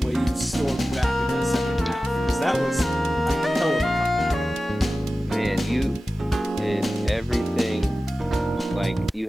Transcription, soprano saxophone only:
1.04 1.27 A#4 medium
1.29 1.83 A#4 medium
1.81 2.08 A4 medium
2.07 2.47 A#4 medium
2.46 2.84 C5 medium
2.83 3.47 A#4 medium
3.46 3.84 D#5 medium
3.83 4.35 F5 loud
4.33 4.82 C#5 medium

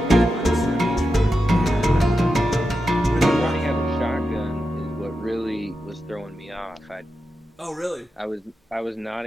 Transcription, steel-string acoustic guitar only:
0.10 0.21 A#3 loud
0.10 0.21 D4 loud
0.10 0.21 F4 loud
0.44 0.61 D#3 medium
0.44 0.61 A#3 medium
0.44 0.61 C#4 medium
0.44 0.60 F#4 medium
0.62 0.78 A#3 soft
0.62 0.79 C#4 soft
0.62 0.79 F#4 medium
0.79 0.96 D#3 medium
0.79 0.96 A#3 medium
0.79 0.96 C#4 medium
0.79 0.95 F#4 medium
0.96 1.14 A#3 soft
0.96 1.14 C#4 soft
0.96 1.13 F#4 medium
1.14 muted steel-string acoustic guitar stroke medium
1.48 1.65 D#3 medium
1.48 1.66 F#3 medium
1.48 1.66 B3 medium
1.48 1.66 D#4 medium
1.48 1.65 G#4 medium
1.66 1.83 B3 soft
1.66 1.83 D#4 medium
1.66 1.83 G#4 medium
1.83 2.00 B2 medium
1.83 2.00 D#3 medium
1.83 2.00 G#3 medium
1.83 2.00 D#4 medium
1.83 2.00 F4 medium
2.01 2.18 G#3 soft
2.01 2.18 D#4 soft
2.01 2.17 F4 medium
2.18 2.35 B2 medium
2.18 2.35 D#3 medium
2.18 2.35 G#3 medium
2.18 2.35 D#4 medium
2.18 2.34 F4 medium
2.36 2.52 G#3 soft
2.36 2.53 D#4 soft
2.36 2.52 F4 medium
2.52 muted steel-string acoustic guitar stroke medium
2.87 3.04 F3 medium
2.87 3.04 G#3 medium
2.87 3.04 D4 medium
2.87 3.03 F4 medium
3.04 3.21 G#3 soft
3.04 3.22 D4 soft
3.04 3.21 F4 medium
3.21 7.48 D#3 medium
3.21 7.49 A#3 medium
3.21 7.49 C#4 medium
3.21 7.50 F#4 medium

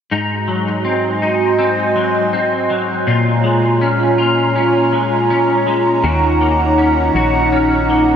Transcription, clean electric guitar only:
0.11 3.06 G#2 medium
0.11 1.21 D#4 medium
0.48 1.95 F#3 medium
0.85 1.57 C4 soft
1.22 3.07 D#4 medium
1.59 2.32 C4 medium
1.96 2.69 F#3 soft
2.33 3.15 C4 soft
2.70 3.15 F#3 soft
3.07 6.03 A#2 medium
3.07 4.17 F4 medium
3.44 4.91 G#3 medium
3.81 4.55 C#4 soft
4.18 6.04 F4 medium
4.56 5.30 C#4 medium
4.92 5.66 G#3 soft
5.30 6.78 C#4 medium
5.67 6.11 G#3 soft
6.04 8.16 D#3 medium
6.04 7.15 F#4 medium
6.41 7.88 A#3 medium
6.78 7.52 C#4 medium
7.16 8.16 F#4 medium
7.52 8.16 C#4 medium
7.90 8.16 A#3 soft

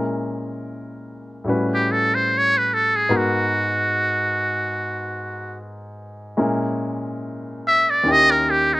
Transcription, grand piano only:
0.00 1.46 A#2 soft
0.00 1.47 G#3 soft
0.00 1.46 C#4 soft
0.00 1.48 E4 soft
0.00 1.49 A#4 medium
1.44 3.09 A2 medium
1.44 3.10 G3 soft
1.44 3.11 C#4 medium
1.44 3.09 F#4 soft
1.49 3.12 B4 medium
3.09 6.37 G#2 medium
3.09 6.35 G#3 medium
3.09 6.37 B3 medium
3.09 6.38 F#4 medium
3.09 6.37 A#4 medium
6.37 8.02 A#2 medium
6.37 8.02 G#3 medium
6.37 8.02 C#4 soft
6.37 8.02 E4 soft
6.37 8.03 A#4 medium
8.03 8.79 D#2 medium
8.03 8.79 D#3 soft
8.03 8.79 C#4 soft
8.03 8.79 E4 soft
8.08 8.79 G4 medium

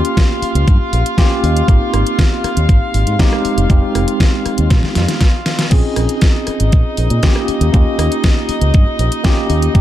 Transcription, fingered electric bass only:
0.42 muted fingered electric bass stroke soft
0.55 0.64 C#2 medium
0.68 0.76 G2 medium
0.81 muted fingered electric bass stroke soft
0.93 1.02 A#1 medium
1.43 1.61 D#2 medium
1.68 1.77 G#1 medium
1.94 2.02 G#1 medium
2.44 muted fingered electric bass stroke soft
2.57 2.65 D#2 medium
2.69 2.78 G#1 medium
2.94 3.03 G#1 medium
3.07 3.16 G#2 medium
3.45 muted fingered electric bass stroke soft
3.58 3.66 F1 medium
3.70 3.79 F1 medium
3.95 4.04 F1 medium
4.46 muted fingered electric bass stroke soft
4.58 4.67 D#2 medium
4.71 4.80 A#1 medium
4.96 5.05 F2 medium
5.72 5.81 A#1 medium
5.97 6.06 A#1 medium
6.47 muted fingered electric bass stroke soft
6.60 6.69 G#1 medium
6.73 6.81 A#1 medium
6.98 7.07 A#1 medium
7.10 7.19 A#2 medium
7.48 muted fingered electric bass stroke soft
7.61 7.69 D#2 medium
7.74 7.82 D#2 loud
7.98 8.07 D#2 medium
8.49 muted fingered electric bass stroke soft
8.61 8.70 C#2 medium
8.74 8.83 G2 medium
8.87 muted fingered electric bass stroke soft
8.99 9.08 A#1 medium
9.50 9.67 D#2 medium
9.75 9.80 G#1 loud

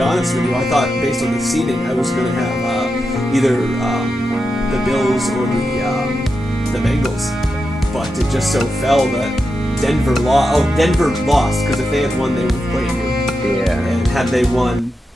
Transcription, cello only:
0.00 0.46 F3 medium
0.45 1.25 C4 loud
1.23 1.61 A#3 medium
1.62 1.97 F3 medium
2.01 2.41 F3 medium
2.39 3.18 C4 medium
3.16 3.54 A#3 medium
3.55 4.35 A#3 medium
4.34 5.52 G#3 medium
5.51 6.29 C4 medium
6.27 7.08 A#3 medium
7.07 7.83 G#3 medium
7.84 8.24 F3 medium
8.22 8.63 F#3 medium
8.61 9.41 C4 medium
9.40 10.17 A#3 medium
10.18 10.97 G#3 medium
10.95 11.34 C4 medium
11.35 12.14 C4 medium
12.12 12.91 F3 medium
12.89 13.70 C4 loud
13.68 14.06 A#3 medium
14.07 14.43 F3 medium
14.46 14.79 F3 medium

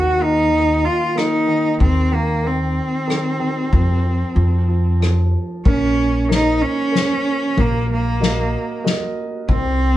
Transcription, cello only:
0.00 0.24 F#4 medium
0.22 0.87 D#4 loud
0.85 1.19 F4 medium
1.18 1.81 D#4 medium
1.82 2.16 C4 medium
2.14 2.48 A#3 medium
2.47 5.02 C4 medium
5.66 6.26 C#4 medium
6.32 6.63 D#4 medium
6.62 7.62 C#4 medium
7.60 7.91 A#3 medium
7.93 8.83 A#3 medium
9.51 9.96 C4 medium

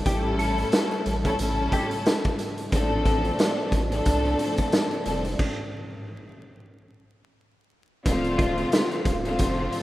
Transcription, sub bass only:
0.06 0.64 A1 loud
1.06 1.35 A1 loud
1.39 1.68 A1 loud
2.73 3.31 A1 loud
3.72 4.01 A1 medium
4.06 4.35 C2 loud
5.06 5.35 F1 loud
8.06 8.64 D1 loud
9.05 9.41 D1 medium
9.40 9.69 F1 loud

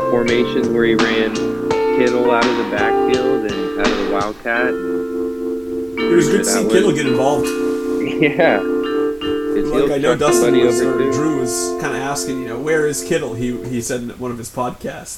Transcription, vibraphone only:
0.00 0.27 C4 loud
0.00 0.26 E4 medium
0.00 0.28 F4 medium
0.00 0.28 A4 loud
0.26 1.34 A#3 loud
0.26 1.33 D4 medium
0.26 1.35 E4 medium
0.26 1.35 G4 medium
0.26 1.35 A4 loud
1.33 1.67 C4 loud
1.33 1.68 D4 medium
1.33 1.68 F4 medium
1.33 1.69 A4 loud
1.72 2.71 C4 medium
1.72 2.72 D4 medium
1.72 2.72 F4 medium
2.76 3.13 C4 medium
2.76 3.11 D4 medium
2.76 3.14 F4 medium
2.76 3.13 A4 loud
3.12 3.35 D4 loud
3.12 3.35 E4 medium
3.12 3.36 G4 loud
3.12 3.36 A4 loud
3.50 4.16 D4 loud
3.50 4.17 E4 medium
3.50 4.17 G4 medium
3.50 4.17 A4 loud
4.54 5.98 C4 loud
4.54 5.98 E4 medium
4.54 5.99 F4 medium
4.54 5.99 A4 loud
5.98 7.06 A#3 loud
5.98 7.04 D4 medium
5.98 7.06 E4 medium
5.98 7.07 G4 medium
5.98 7.06 A4 loud
7.04 7.39 C4 loud
7.04 7.39 D4 medium
7.04 7.40 F4 medium
7.04 7.40 A4 loud
7.43 8.43 C4 loud
7.43 8.43 D4 medium
7.43 8.43 F4 medium
7.43 8.44 A4 loud
8.48 8.84 C4 medium
8.48 8.82 D4 medium
8.48 8.85 F4 medium
8.48 8.85 A4 loud
8.83 9.06 D4 loud
8.83 9.07 E4 medium
8.83 9.07 G4 medium
8.83 9.08 A4 loud
9.21 9.87 D4 loud
9.21 9.88 E4 medium
9.21 9.88 G4 medium
9.21 9.89 A4 loud
10.27 13.74 C4 medium
10.27 13.75 F4 medium
10.27 13.75 A4 medium
10.27 13.75 E5 medium

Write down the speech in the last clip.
formations where he ran Kittle out of the backfield and out of the Wildcat and It was Pretty good to see Kittle was- get involved. Yeah, Like I know truck Dustin was or too. Drew was kind of asking, you know, where is Kittle? He he said in one of his podcasts,